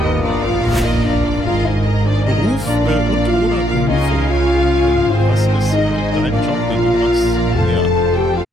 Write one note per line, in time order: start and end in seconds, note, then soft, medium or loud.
0.00 0.22 D#2 medium
0.00 1.37 A#2 medium
0.00 0.15 D#3 soft
0.00 2.62 A#3 soft
0.00 0.22 D#4 medium
0.00 0.19 G4 soft
0.00 0.22 G4 soft
0.00 0.16 A#4 soft
0.00 0.21 A#4 soft
0.00 0.22 D#5 medium
0.00 0.23 D#5 medium
0.00 0.22 A#5 soft
0.08 1.39 D4 soft
0.13 1.42 F4 soft
0.17 1.38 A#4 soft
0.22 1.45 A#1 medium
0.22 1.45 A#2 medium
0.22 0.43 D4 medium
0.22 0.41 F4 medium
0.22 0.41 A#4 medium
0.22 0.42 D5 medium
0.22 0.42 F5 soft
0.22 0.42 A#5 medium
0.42 0.61 F4 medium
0.42 0.83 F4 medium
0.42 0.61 A#4 medium
0.42 0.63 D5 medium
0.42 0.83 F5 medium
0.42 0.63 D6 soft
0.63 0.82 F4 medium
0.63 0.82 A#4 medium
0.63 0.84 F5 soft
0.63 0.83 A#5 soft
0.83 1.04 D#4 medium
0.83 1.02 F4 soft
0.83 1.03 A#4 medium
0.83 1.04 D5 soft
0.83 1.03 D#5 medium
0.83 1.04 D6 medium
1.03 1.45 D4 medium
1.03 1.23 F4 soft
1.03 1.23 A#4 soft
1.03 1.44 D5 medium
1.03 1.23 F5 soft
1.03 1.23 A#5 medium
1.24 2.59 G#2 medium
1.24 1.45 F4 medium
1.24 1.44 A#4 soft
1.24 1.45 D5 medium
1.24 1.45 D6 soft
1.31 2.62 C4 soft
1.35 2.64 G#4 soft
1.40 2.61 A#4 soft
1.44 2.64 G#1 medium
1.44 2.64 G#2 medium
1.44 1.65 F4 loud
1.44 1.64 G#4 medium
1.44 1.64 A#4 medium
1.44 1.64 D#5 medium
1.44 1.65 F5 medium
1.44 1.64 A#5 medium
1.64 2.06 D#4 medium
1.64 1.84 G#4 medium
1.64 1.84 A#4 medium
1.64 1.86 C5 medium
1.64 2.06 D#5 medium
1.64 1.85 G#5 medium
1.85 2.05 G#4 medium
1.85 2.05 A#4 medium
1.85 2.05 D#5 medium
1.85 2.06 A#5 medium
2.05 2.26 D4 medium
2.05 2.25 G#4 medium
2.05 2.25 A#4 medium
2.05 2.26 C5 medium
2.05 2.26 D5 medium
2.05 2.26 G#5 medium
2.25 2.47 D#4 medium
2.25 2.45 G#4 medium
2.25 2.45 A#4 medium
2.25 2.45 D#5 medium
2.25 2.44 A#5 medium
2.46 3.82 A#2 medium
2.46 2.67 G#4 medium
2.46 2.67 A#4 medium
2.46 2.67 C5 medium
2.46 2.67 G#5 medium
2.53 3.84 D4 soft
2.58 3.79 F4 soft
2.62 2.85 F4 medium
2.62 3.88 A#4 soft
2.62 2.85 D5 medium
2.62 2.86 A#5 medium
2.66 3.86 A#1 medium
2.66 3.24 A#2 medium
2.66 3.87 A#2 medium
2.66 2.86 D4 loud
2.66 2.74 D5 medium
2.66 2.86 D5 medium
2.86 3.27 D4 medium
2.86 3.08 A#4 medium
2.86 3.27 D5 medium
2.86 3.07 F5 medium
2.86 3.08 F5 medium
2.86 3.07 D6 medium
3.07 3.28 F4 medium
3.07 3.28 D5 medium
3.07 3.28 A#5 medium
3.27 3.67 F4 medium
3.27 3.48 A#4 medium
3.27 3.67 F5 medium
3.27 3.48 F5 medium
3.27 3.48 D6 medium
3.48 3.67 F4 medium
3.48 3.67 D5 medium
3.48 3.68 D5 medium
3.48 3.67 A#5 medium
3.68 5.03 C#3 medium
3.68 3.88 F4 medium
3.68 3.89 A#4 medium
3.68 3.77 F5 medium
3.68 3.88 F5 medium
3.68 3.89 F5 medium
3.68 3.89 D6 medium
3.76 5.06 C#4 soft
3.80 5.08 F4 soft
3.85 4.29 D#4 medium
3.85 5.06 G#4 soft
3.85 4.28 D#5 medium
3.85 4.08 G#5 medium
3.89 5.11 C#2 medium
3.89 5.11 C#3 medium
3.89 4.08 F4 medium
3.89 4.08 C#5 medium
3.89 4.08 F5 medium
4.09 4.29 G#4 medium
4.09 4.29 F5 medium
4.09 4.28 F5 medium
4.09 4.27 G#5 medium
4.28 5.09 F4 loud
4.28 4.50 F4 medium
4.28 4.50 C#5 medium
4.28 4.49 F5 medium
4.28 5.09 F5 medium
4.28 4.49 G#5 medium
4.50 4.70 G#4 medium
4.50 4.70 F5 medium
4.50 4.69 F5 medium
4.50 4.69 G#5 medium
4.71 4.90 F4 medium
4.71 4.89 C#5 medium
4.71 4.89 F5 medium
4.71 4.89 G#5 medium
4.91 6.26 G#2 medium
4.91 5.10 G#4 medium
4.91 5.11 F5 medium
4.91 5.11 G#5 medium
4.98 6.18 A#3 soft
5.03 6.30 D#4 soft
5.07 6.30 G#1 medium
5.07 6.30 G#2 medium
5.07 5.29 C4 loud
5.07 6.32 G#4 soft
5.07 5.28 C5 medium
5.12 5.30 G#4 medium
5.12 5.30 C5 medium
5.12 5.30 G#5 medium
5.30 5.71 C4 medium
5.30 5.51 G#4 medium
5.30 5.52 A#4 medium
5.30 5.70 C5 medium
5.30 5.52 D#5 medium
5.30 5.52 A#5 medium
5.52 5.72 G#4 medium
5.52 5.72 C5 medium
5.52 5.72 G#5 medium
5.71 6.11 D#4 loud
5.71 5.92 G#4 medium
5.71 5.93 A#4 medium
5.71 6.10 D#5 medium
5.71 5.92 D#5 medium
5.71 5.92 A#5 medium
5.91 6.12 G#4 medium
5.91 6.11 C5 medium
5.91 6.12 C5 medium
5.91 6.11 G#5 medium
6.12 7.48 A#2 medium
6.12 6.32 D#4 medium
6.12 6.33 G#4 medium
6.12 6.33 A#4 medium
6.12 6.20 D#5 medium
6.12 6.33 D#5 medium
6.12 6.33 A#5 medium
6.19 7.50 A#3 soft
6.23 7.52 D4 medium
6.28 7.49 F4 soft
6.28 6.72 D5 medium
6.33 7.55 A#1 medium
6.33 7.56 A#2 medium
6.33 6.73 D4 loud
6.33 6.52 F4 medium
6.33 6.52 A#4 medium
6.33 6.52 F5 medium
6.53 6.73 F4 medium
6.53 6.73 A#4 medium
6.53 6.74 D5 medium
6.53 6.74 A#5 medium
6.72 7.54 F4 medium
6.72 6.93 F4 medium
6.72 6.93 A#4 medium
6.72 7.53 F5 medium
6.72 6.94 F5 medium
6.94 7.13 F4 medium
6.94 7.14 A#4 medium
6.94 7.15 D5 medium
6.94 7.14 A#5 medium
7.15 7.34 F4 medium
7.15 7.34 A#4 medium
7.15 7.34 F5 medium
7.35 8.45 F3 medium
7.35 7.54 F4 medium
7.35 7.56 A#4 medium
7.35 7.56 D5 medium
7.35 7.56 A#5 medium
7.42 8.45 A3 soft
7.46 8.45 C4 soft
7.50 8.45 F4 soft
7.50 8.16 A5 medium
7.55 8.45 F1 medium
7.55 8.45 F2 medium
7.55 8.13 F2 medium
7.55 7.75 F4 medium
7.55 8.17 A4 loud
7.55 7.75 A4 medium
7.55 7.75 C5 medium
7.55 7.74 F5 medium
7.76 7.96 A4 medium
7.76 7.96 C5 medium
7.76 7.96 A5 medium
7.96 8.16 F4 medium
7.96 8.17 A4 medium
7.96 8.16 C5 medium
7.96 8.17 F5 medium
8.15 8.37 G4 loud
8.15 8.37 A4 medium
8.15 8.37 C5 medium
8.15 8.36 G5 medium
8.15 8.37 A5 medium
8.35 8.45 F4 medium
8.35 8.45 A4 medium
8.35 8.45 C5 medium
8.35 8.45 F5 medium
8.35 8.45 F5 soft